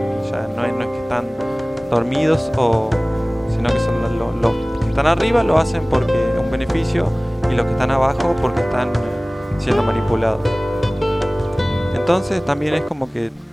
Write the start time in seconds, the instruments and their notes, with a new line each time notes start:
Already playing: grand piano G2 C4 D4 G4 C5, nylon-string guitar G4
0.62 grand piano C4 D4 G4 C5
1.38 grand piano C4 D4 G4 C5, cajon slap
1.59 cajon slap
1.77 cajon slap
1.96 cajon slap
2.14 grand piano C4 D4 G4 D5 G5, cajon slap
2.34 grand piano E5, cajon bass
2.53 grand piano D5, cajon bass
2.73 cajon bass
2.91 fretless electric bass A1, grand piano A2 C4 E4 A4 B4, cajon bass
3.49 fretless electric bass A1
3.68 fretless electric bass A1, grand piano C4 E4 A4 C5, nylon-string guitar C5, cajon slap
4.06 cajon bass
4.43 grand piano C4 E4 A4 B4, nylon-string guitar B4, cajon bass
4.81 fretless electric bass A1, cajon bass
5.18 grand piano C4 E4 A4 B4, nylon-string guitar A4, cajon slap
5.38 cajon bass
5.56 fretless electric bass G1, cajon bass
5.94 fretless electric bass A1, grand piano A2 C4 F4 A4 C5, nylon-string guitar C5, cajon bass
6.02 nylon-string guitar D5
6.08 nylon-string guitar C5
6.50 fretless electric bass A1
6.69 fretless electric bass A1, grand piano C4 F4 A4 B4, cajon slap
7.06 cajon bass
7.43 fretless electric bass A1, grand piano C4 F4 A4 C5, cajon bass
8.18 grand piano C4 F4 A4 C5, cajon slap
8.38 cajon bass
8.56 fretless electric bass G1, grand piano G2 D4 F4 G4 B4, cajon bass
8.95 cajon bass
9.51 fretless electric bass G1
9.69 fretless electric bass G1, grand piano D4 F4 G4 A4, nylon-string guitar A4, cajon slap
10.08 cajon bass
10.44 grand piano D4 F4 G4 A4, nylon-string guitar B4, cajon bass
10.52 grand piano B4
10.83 fretless electric bass G1, nylon-string guitar B4, cajon bass
11.02 nylon-string guitar A4
11.20 grand piano D4 F4 G4 B4, cajon slap
11.40 cajon bass
11.58 fretless electric bass F1, grand piano G2, nylon-string guitar B4, cajon bass
11.96 grand piano D4 F4 G4 B4
12.71 grand piano D4 F4 G4 B4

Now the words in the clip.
ya no es, no es que están dormidos o sino que son lo- lo- los que están arriba lo hacen porque es un beneficio y los que están abajo porque están eh, siendo manipulados. Entonces también es como que